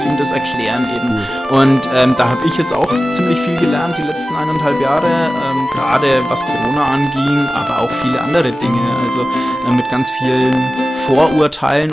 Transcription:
0.03 steel-string acoustic guitar F3 C4 F4 A4, harmonica A5
0.39 steel-string acoustic guitar F3 C4 F4 A4
0.75 steel-string acoustic guitar F3 C4 F4 A4, harmonica F5
0.93 steel-string acoustic guitar C4 F4 A4
1.09 harmonica F5
1.29 steel-string acoustic guitar C4 F4 A4
1.45 harmonica D5
1.64 steel-string acoustic guitar C4 F4 A4
1.83 steel-string acoustic guitar F3 C4 F4 A4
2.18 steel-string acoustic guitar F3 C4 F4 A4, harmonica C5
2.53 steel-string acoustic guitar F3 C4 F4 A4
2.71 steel-string acoustic guitar C4 F4 A4
2.88 steel-string acoustic guitar G2 D3 G3 B3 D4 B4, harmonica E5
3.24 steel-string acoustic guitar G3 B3 D4 B4
3.58 steel-string acoustic guitar G2 D3 G3 B3, harmonica F5
3.62 steel-string acoustic guitar D4 B4
3.78 steel-string acoustic guitar G3 B3 D4 B4
3.95 harmonica G5
4.14 steel-string acoustic guitar G3 B3 D4 B4
4.30 harmonica B5
4.49 steel-string acoustic guitar G3 B3 D4 B4
4.67 steel-string acoustic guitar G3 B3 D4 B4
5.03 steel-string acoustic guitar G2 D3 G3 B3 D4 B4, harmonica B5
5.40 steel-string acoustic guitar F3 D4 F4 A4
5.57 steel-string acoustic guitar D4 F4 A4
5.71 harmonica C6
5.75 steel-string acoustic guitar D3 F3 D4 F4 A4
6.10 steel-string acoustic guitar F3 D4 F4 A4
6.44 steel-string acoustic guitar D3 F3 D4, harmonica A5
6.48 steel-string acoustic guitar F4 A4
6.64 steel-string acoustic guitar D4 F4 A4
6.79 harmonica A5
7.00 steel-string acoustic guitar D4 F4 A4
7.16 harmonica F5
7.36 steel-string acoustic guitar D4 F4 A4
7.53 steel-string acoustic guitar F3 D4 F4 A4
7.64 harmonica E5
7.88 steel-string acoustic guitar D3 F3 D4 F4 A4, harmonica E5
8.25 steel-string acoustic guitar F3 D4 F4 A4
8.43 steel-string acoustic guitar D4 F4 A4
8.61 steel-string acoustic guitar C3 G3 C4 E4 C5, harmonica C6
8.96 steel-string acoustic guitar G3 C4 E4 C5
9.32 steel-string acoustic guitar C3 G3 C4 E4 C5
9.51 steel-string acoustic guitar C4 E4 C5
9.71 harmonica A5
9.87 steel-string acoustic guitar C4 E4 C5
10.22 steel-string acoustic guitar C4 E4 C5
10.40 steel-string acoustic guitar G3 C4 E4 C5
10.76 steel-string acoustic guitar C3 G3 C4 E4 C5
11.12 steel-string acoustic guitar G3 C4 E4 C5, harmonica G5
11.31 steel-string acoustic guitar C4 E4 C5

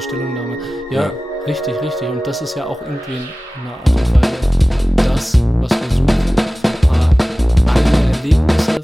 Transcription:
Already playing: analog synth pad C#4 F4 G#4 A#4, synth texture A#6
0.90 analog synth pad F#4 A#4 C#5 D#5
2.38 noise sweep
3.86 detuned saw bass A#1, kick, closed hi-hat
3.96 snare
4.05 detuned saw bass A#1, closed hi-hat
4.15 kick
4.23 snare, closed hi-hat
4.33 snare
4.42 detuned saw bass F1, closed hi-hat
4.52 closed hi-hat
4.60 kick, closed hi-hat
4.70 snare
4.79 closed hi-hat
4.98 snare, closed hi-hat
5.16 snare, closed hi-hat
5.34 detuned saw bass A#1, kick, closed hi-hat
5.53 detuned saw bass A#1
5.71 snare, closed hi-hat
5.81 snare
5.90 detuned saw bass F1, closed hi-hat
6.08 snare, closed hi-hat
6.19 snare
6.27 detuned saw bass F1, closed hi-hat
6.37 snare, closed hi-hat
6.46 snare
6.55 closed hi-hat
6.64 snare, closed hi-hat
6.74 snare
6.83 detuned saw bass D#2, kick, closed hi-hat
6.93 snare
7.01 detuned saw bass D#2, closed hi-hat
7.12 kick
7.19 snare, closed hi-hat
7.29 snare
7.38 detuned saw bass A#1, closed hi-hat
7.49 closed hi-hat
7.57 kick, closed hi-hat
7.66 snare
7.76 snare, closed hi-hat
7.85 snare, closed hi-hat
7.94 snare, closed hi-hat
8.12 snare, closed hi-hat
8.31 detuned saw bass D#2, kick, closed hi-hat
8.49 detuned saw bass D#2, snare, closed hi-hat
8.59 snare, closed hi-hat
8.68 snare, closed hi-hat

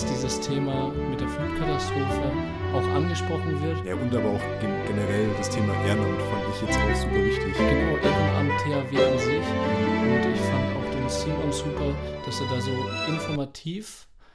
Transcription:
Already playing: violin section B4
0.00 viola section F#3 A3, violin section D4 A4
0.22 double bass section D2, cello section D3, viola section F#3 A3, violin section D4 A4
0.46 double bass section D2, cello section D3, viola section F#3 A3, violin section D4 A4
0.70 double bass section D2, cello section D3, viola section F#3 A3, violin section D4 A4
0.94 double bass section D2, cello section D3, viola section F#3 A3, violin section D4 A4
1.17 double bass section D2, cello section D4, violin section D4, viola section D4
1.41 double bass section E2, cello section E4, violin section E4, viola section E4
1.64 double bass section F#2, violin section F#4, cello section F#4, viola section F#4
1.86 double bass section G2, cello section G4, violin section G4, viola section G4
2.10 double bass section D2, cello section D4, violin section D4, viola section D4
2.32 double bass section E2, violin section E4, cello section E4, viola section E4
2.56 double bass section F#2, violin section F#4, viola section F#4, cello section F#4
3.92 double bass section G1, viola section B3, cello section D4, violin section D5
4.15 cello section E4
4.37 viola section D4, cello section F#4, violin section B4
4.62 cello section G4
4.85 viola section C4, cello section E4, violin section C5
5.08 cello section F#4
5.30 viola section B3, cello section G4
5.76 viola section E4
6.20 viola section D4, violin section B4
6.66 double bass section C2, viola section C4, cello section E4, violin section C5 E5
6.88 cello section F#4
7.11 cello section G4
7.34 cello section A4
7.57 double bass section D2, viola section A3, cello section E4, violin section C5 D5
7.80 cello section F#4
8.02 double bass section G2, viola section G3, cello section G4, violin section B4 D5
8.25 cello section A4
8.49 cello section B4
8.72 cello section C5
8.95 double bass section E2, viola section G3, cello section G4, violin section C5 E5
9.18 cello section A4
9.41 double bass section F#2, viola section A3, cello section C4, violin section A4 D5
9.64 cello section D4
9.86 cello section E4
10.09 cello section F#4
10.33 double bass section G2, viola section G3, cello section E4, violin section B4 D5
10.80 double bass section D2, viola section G3, cello section D4, violin section B4 D5
11.28 violin section A4
11.52 violin section B4
11.74 double bass section D2, viola section F#3, violin section A4 C5
11.99 violin section D5
12.21 double bass section G2, viola section D3 B4, cello section B3, violin section B4 B5
12.33 viola section G3
12.45 viola section B3
12.57 viola section G3
12.70 viola section D3
12.81 viola section G3
12.91 viola section B3, cello section E4, violin section E5 E6
13.04 viola section G3
13.14 viola section D3, cello section D4, violin section D5 D6
13.26 viola section G3

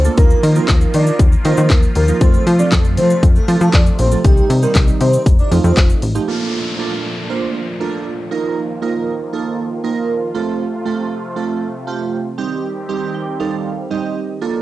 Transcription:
Already playing: supersaw synth A#2 D3 F4 A4
0.05 synth keys A3 A#3 D4 F4 A4, shaker
0.17 analog synth bass D#2, supersaw synth D#3 F3 A#3 F4, synth keys F3 A#3 D#4 F4 A#4, digital synth lead A#4, kick, closed hi-hat, shaker
0.30 shaker
0.43 analog synth bass D#3, open hi-hat, shaker
0.56 synth keys F3 A#3 D#4 F4 A#4, digital synth lead C5, shaker
0.68 analog synth bass D#2, kick, snare, clap, closed hi-hat, shaker
0.81 shaker
0.94 analog synth bass D#3, digital synth lead D5, open hi-hat, shaker
1.07 shaker
1.19 analog synth bass D#2, kick, closed hi-hat, shaker
1.32 shaker
1.45 analog synth bass D#3, synth keys F3 A#3 D#4 F4 A#4, digital synth lead C5, open hi-hat, shaker
1.58 analog synth bass D#3, shaker
1.70 analog synth bass D#2, kick, snare, clap, closed hi-hat, shaker
1.83 shaker
1.96 analog synth bass D#2, digital synth lead A#4, open hi-hat, shaker
2.08 synth keys F3 A#3 D#4 F4 A#4, shaker
2.21 analog synth bass F2, supersaw synth C3 A3, synth keys F3 A3 C4 F4 A4, digital synth lead C5, kick, closed hi-hat, shaker
2.34 shaker
2.47 analog synth bass F3, open hi-hat, shaker
2.59 synth keys F3 A3 C4 F4 A4, digital synth lead D5, shaker
2.72 analog synth bass F2, kick, snare, clap, closed hi-hat, shaker
2.84 shaker
2.97 analog synth bass F3, digital synth lead C5, open hi-hat, shaker
3.10 shaker
3.23 analog synth bass F2, kick, closed hi-hat, shaker
3.36 digital synth lead A4, shaker
3.48 synth keys F3 A3 C4 F4 A4, analog synth bass F3, open hi-hat, shaker
3.61 analog synth bass F3, digital synth lead A4, shaker
3.73 analog synth bass F2, digital synth lead D5, kick, snare, clap, closed hi-hat, shaker
3.86 shaker
3.99 analog synth bass A#1, digital synth lead C5, open hi-hat, shaker
4.12 synth keys F3 A3 C4 F4 A4, shaker
4.24 analog synth bass C2, synth keys D#3 G3 C4 D#4 G4, supersaw synth D#3 G3 D#4, digital synth lead G4, kick, closed hi-hat, shaker
4.37 shaker
4.50 analog synth bass C3, open hi-hat, shaker
4.63 synth keys D#3 G3 C4 D#4 G4, digital synth lead A#4, shaker
4.75 analog synth bass C2, kick, snare, clap, closed hi-hat, shaker
4.88 shaker
5.01 analog synth bass C3, digital synth lead C5, open hi-hat, shaker
5.13 shaker
5.26 analog synth bass F1, supersaw synth F3 A3, kick, closed hi-hat, shaker
5.39 digital synth lead D5, shaker
5.51 analog synth bass F2, synth keys F3 A3 C4 D#4 F4, open hi-hat, shaker
5.64 analog synth bass F2, digital synth lead C5, shaker
5.77 analog synth bass F1, kick, snare, clap, closed hi-hat, shaker
5.90 shaker
6.02 analog synth bass A1, open hi-hat, shaker
6.15 synth keys F3 A3 C4 D#4 G4, shaker
6.28 supersaw synth A#2 F3 A3 D4, synth keys A#3 D4 F4 A4, downlifter
6.78 synth keys A#3 D4 F4 A4
7.29 synth keys A#3 D4 F4 C5
7.80 synth keys A#3 D4 F4 A4
8.31 supersaw synth D#3 A#3 F4, synth keys A#3 D#4 F4 A#4
8.82 synth keys A#3 D#4 F4 A#4
9.33 synth keys A#3 D#4 F4 A4
9.84 synth keys A#3 D#4 F4 A#4
10.34 supersaw synth C3 A3, synth keys A3 C4 F4 A4
10.85 synth keys A3 C4 F4 A4
11.36 synth keys A3 C4 F4 A4
11.87 synth keys A3 C4 F4 G4
12.38 supersaw synth D#3 G3 C4 G4, synth keys G3 C4 D#4 G4
12.89 synth keys G3 C4 D#4 G4
13.14 synth keys G5
13.40 synth keys G3 C4 D#4 A4 F5
13.90 synth keys G3 C4 D#4 G4 D#5
14.41 supersaw synth F3 A#3 D4 A4, synth keys A#3 D4 F4 A4

